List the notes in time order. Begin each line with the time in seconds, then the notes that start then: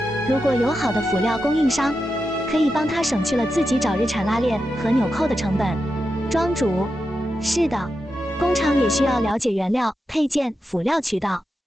Already playing: A1 F#3 A3 G#4 A4 B4 G#5 G#6
0.34 F#4 A4 F#5 F#6
0.80 E4
1.24 D4
1.67 C#4 E4 G#4 E5 E6
2.95 D2 F#3 A3 D4 F#4 D5 D6
4.25 B3 D4 F#4 B4 B5
4.68 E4
5.10 D4
5.53 A3 D4 F#4 A4 A5
5.95 E4
6.37 D4
6.81 F#4
7.24 E4
7.67 D4
8.08 C#2 E3 A3 C#4 E4 C#5 C#6
8.52 F#4
8.93 E4